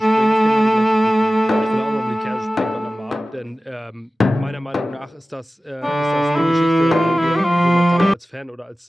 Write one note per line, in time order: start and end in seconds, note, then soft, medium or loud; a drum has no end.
0.00 3.13 A3 medium
0.00 3.13 A4 medium
0.43 darbuka ka soft
1.49 darbuka tek medium
1.49 frame drum medium
2.57 darbuka tek medium
2.57 frame drum medium
3.11 darbuka tek medium
3.11 frame drum medium
3.68 darbuka ka soft
4.20 frame drum loud
4.20 darbuka dum medium
4.74 darbuka tek medium
4.74 frame drum medium
5.83 6.40 D3 medium
5.83 6.37 D4 medium
6.36 7.19 E3 medium
6.36 6.94 E4 medium
6.91 7.20 F4 medium
6.91 darbuka tek medium
6.91 frame drum medium
7.18 7.40 E3 medium
7.18 7.38 E4 medium
7.36 7.47 G3 medium
7.36 7.46 G4 medium
7.44 8.03 F3 loud
7.44 7.98 F4 medium
7.98 8.14 G3 medium
7.98 8.14 G4 medium
7.98 darbuka tek medium
7.98 frame drum medium